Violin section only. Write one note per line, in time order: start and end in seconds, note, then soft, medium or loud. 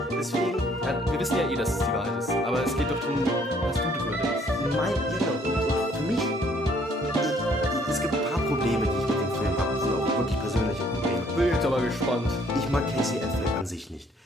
2.78 3.73 A#4 medium
2.78 3.73 A#5 medium
3.76 4.71 D5 medium
3.76 4.71 D6 medium
4.72 6.63 E5 medium
4.72 6.63 E6 medium
6.66 8.57 F5 medium
6.66 8.57 F6 medium
8.61 10.52 E5 medium
8.61 10.52 E6 medium
10.55 11.74 D5 medium
10.55 11.74 D6 medium
11.77 12.48 D5 medium
11.77 12.48 D6 medium
12.49 13.62 E5 medium
12.49 13.62 E6 medium